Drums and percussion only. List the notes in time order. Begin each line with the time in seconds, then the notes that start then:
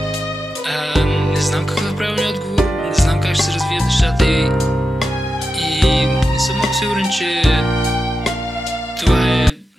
0.14 closed hi-hat
0.55 closed hi-hat
0.95 kick, closed hi-hat
1.36 closed hi-hat
1.77 cross-stick, closed hi-hat
2.18 closed hi-hat
2.58 kick, closed hi-hat
2.98 kick, closed hi-hat
3.38 cross-stick, closed hi-hat
3.79 closed hi-hat
3.99 kick
4.19 kick, closed hi-hat
4.60 closed hi-hat
5.01 cross-stick, closed hi-hat
5.41 closed hi-hat
5.82 kick, closed hi-hat
6.22 kick, closed hi-hat
6.62 cross-stick, closed hi-hat
7.04 closed hi-hat
7.44 kick, closed hi-hat
7.84 closed hi-hat
8.26 cross-stick, closed hi-hat
8.67 closed hi-hat
9.07 kick, closed hi-hat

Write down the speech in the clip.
А, не знам какъв е правилният отговор, не знам как ще се развият нещата и, и не съм много сигурен, че това е